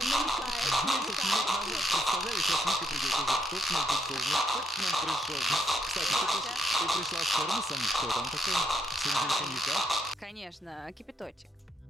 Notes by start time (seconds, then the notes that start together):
0.13 short guiro
0.27 short guiro
0.42 long guiro
0.72 short guiro
0.87 short guiro
1.02 long guiro
1.32 short guiro
1.47 short guiro
1.61 long guiro
1.92 short guiro
2.06 short guiro
2.21 long guiro
2.52 short guiro
2.67 short guiro
2.83 long guiro
3.12 short guiro
3.28 short guiro
3.43 long guiro
3.74 short guiro
3.89 short guiro
4.03 long guiro
4.33 short guiro
4.47 short guiro
4.63 long guiro
4.93 short guiro
5.08 short guiro
5.23 long guiro
5.52 short guiro
5.67 short guiro
5.83 long guiro
6.13 short guiro
6.28 short guiro
6.44 long guiro
6.74 short guiro
6.88 short guiro
7.03 long guiro
7.33 short guiro
7.49 short guiro
7.64 long guiro
7.94 short guiro
8.09 short guiro
8.25 long guiro
8.54 short guiro
8.69 short guiro
8.85 long guiro
9.14 short guiro
9.29 short guiro
9.44 long guiro
9.74 short guiro
9.90 short guiro
10.05 long guiro